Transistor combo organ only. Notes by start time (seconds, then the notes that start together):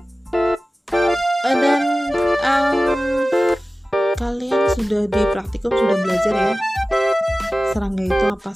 0.33 F4 A4 E5
0.92 F4 A4 D5
1.54 F4 A4 D5
2.14 F4 A4 D5
2.72 F4 A4 D5
3.32 F4 A4 C5
3.93 G4 A#4 D5
4.51 G4 A#4 D5
5.12 G4 A#4 D5
5.71 G4 A#4 C5
6.31 G4 C5 E5
6.91 G4 C5 E5
7.52 G4 C5 E5
8.10 G4 C5 G5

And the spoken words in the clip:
Uh, dan um, kalian sudah di praktikum sudah belajar ya serangga itu apa